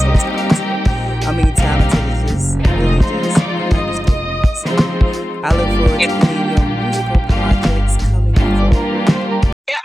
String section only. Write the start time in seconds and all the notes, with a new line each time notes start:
Already playing: G3 A#3 C4 D#4 G4
1.57 G3 A#3 C4 D#4 G4
2.62 F3 G#3 C4 D#4 F4
2.99 F3 G#3 C4 D#4 F4
4.64 F3 G#3 C4 D#4 F4
5.51 G3 A#3 D4 F4 G4
7.27 G3 A#3 D4 F4 G4
8.36 G3 A#3 D4 F4 G4
8.71 G3 A#3 D4 F4 G4